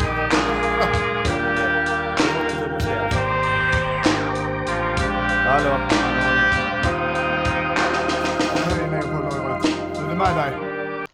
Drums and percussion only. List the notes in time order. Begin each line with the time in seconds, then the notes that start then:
0.00 kick
0.31 snare, clap, closed hi-hat
0.63 closed hi-hat
0.94 kick, closed hi-hat
1.25 kick, closed hi-hat
1.57 closed hi-hat
1.86 closed hi-hat
2.18 snare, clap, closed hi-hat
2.49 closed hi-hat
2.80 kick, closed hi-hat
3.11 kick, closed hi-hat
3.43 closed hi-hat
3.72 kick, closed hi-hat
4.04 snare, clap, closed hi-hat
4.35 closed hi-hat
4.67 closed hi-hat
4.97 kick, closed hi-hat
5.29 closed hi-hat
5.59 closed hi-hat
5.90 snare, clap, closed hi-hat
6.21 closed hi-hat
6.52 kick, closed hi-hat
6.83 kick, closed hi-hat
7.15 closed hi-hat
7.45 kick, closed hi-hat
7.77 snare, clap
7.93 snare
8.08 snare
8.24 snare
8.39 snare
8.55 snare
8.70 kick, closed hi-hat
9.01 closed hi-hat
9.31 closed hi-hat
9.63 snare, closed hi-hat
9.95 closed hi-hat
10.25 kick, closed hi-hat